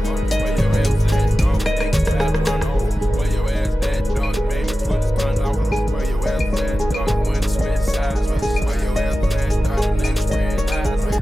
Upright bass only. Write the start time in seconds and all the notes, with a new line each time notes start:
0.58 G#1
1.39 G#1
1.93 D#2
2.07 D#2
2.74 G#1
4.90 G#1
7.07 G#1
9.23 G#1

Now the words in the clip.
Where your ass was at, dog, niggas try to run off. Where your ass at, dog, you made me put his out. Where your ass was at, dog, you went to switch sides. Where your ass was at, dog, with niggas spread lies.